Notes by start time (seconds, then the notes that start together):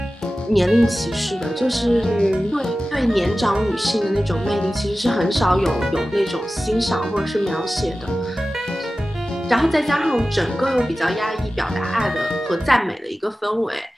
0.21 C#4 F4 G#4, high conga, short guiro
0.38 low conga, short guiro
0.52 G#1, high conga, long guiro
0.67 G#2 C#5
0.82 F2 C#4 F4 G#4, high conga, low conga, short guiro
0.96 D#2 A#4, short guiro
1.12 D#2 G#4, cowbell, high conga, long guiro
1.27 F#4
1.42 D#4 F#4 A#4, high conga, short guiro
1.57 C#4, short guiro
1.72 A#1 A#3, cowbell, high conga, long guiro
1.88 G#3, high conga
2.03 F#2 A#3 D#4 F#4 A#4, high conga, short guiro
2.19 high conga, short guiro
2.33 D#2, cowbell, high conga, long guiro
2.63 D#4 F#4 A#4, high conga, short guiro
2.79 low conga, short guiro
2.94 A#1, cowbell, high conga, long guiro
3.10 D#5
3.24 F#2 D#4 F#4 A#4, high conga, low conga, short guiro
3.40 C#5, high conga, short guiro
3.55 C#2 A#4, cowbell, high conga, long guiro
3.71 A4
3.85 C#4 F4 G#4, high conga, short guiro
4.01 D#4, short guiro
4.15 G#1 C#4, cowbell, high conga, long guiro
4.30 A#3, high conga
4.45 F2 G#3 C#4 F4 G#4, high conga, low timbale, short guiro
4.60 high conga, short guiro
4.75 C#2, cowbell, high conga, long guiro
5.05 C#4 F4 G#4, high conga, short guiro
5.21 high conga, high timbale, short guiro
5.35 G#1, cowbell, low conga, high timbale, long guiro
5.50 B1, low conga, low timbale
5.65 C#2 C#4 F4 G#4 D#5, low conga, short guiro
5.81 D#2 B4 C#5, low conga, low timbale, short guiro
5.96 D#2 A#4, cowbell, high conga, long guiro
6.12 A#4
6.26 D#4 F#4 A#4, high conga, short guiro
6.42 G#4, short guiro
6.56 A#1 F#4, cowbell, high conga, low conga, long guiro
6.71 F4, high conga
6.86 F#2 D#4 F#4 A#4, high conga, short guiro
7.02 D#4, short guiro
7.16 D#2 D#4, cowbell, long guiro
7.46 D#4 F#4 A#4, high conga, short guiro
7.62 short guiro
7.77 A#1, cowbell, high conga, low conga, long guiro
7.92 high conga
8.07 F#2 D#4 F#4 A#4, high conga, low conga, low timbale, short guiro
8.22 high conga, short guiro
8.37 C#2 C#5, cowbell, high conga, long guiro
8.54 B4
8.68 C#4 F4 G#4, high conga, short guiro
8.83 A#4, short guiro
8.98 G#1 G#4, cowbell, high conga, low conga, long guiro
9.14 F4
9.27 F2 C#4 F4 G#4, high conga, short guiro
9.42 high conga, short guiro
9.57 C#2 G#4, cowbell, high conga, long guiro
9.88 C#4 F4 G#4, high conga, short guiro
10.03 short guiro
10.18 G#1, cowbell, high conga, low conga, long guiro
10.48 F2 C#4 F4 A#4 B4, high conga, short guiro
10.63 B4, short guiro
10.78 D#2 A#4, cowbell, high conga, long guiro
10.96 A#4
11.08 D#4 F#4 A#4, high conga, short guiro
11.23 F#4, short guiro
11.38 A#1, cowbell, high conga, low conga, long guiro
11.69 F#2 D#4 F#4 A#4, high conga, short guiro
11.84 C#5, high conga, short guiro
11.99 D#2 D#5, cowbell, high conga, low conga, long guiro
12.16 D#5
12.29 D#4 F#4 A#4, high conga, short guiro
12.44 C#5, short guiro
12.60 A#1, cowbell, high conga, low conga, long guiro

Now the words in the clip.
年龄歧视的，就是对对年长女性的那种魅力，其实是很少有有那种欣赏或者是描写的。然后再加上整个又比较压抑表达爱的和赞美的一个氛围，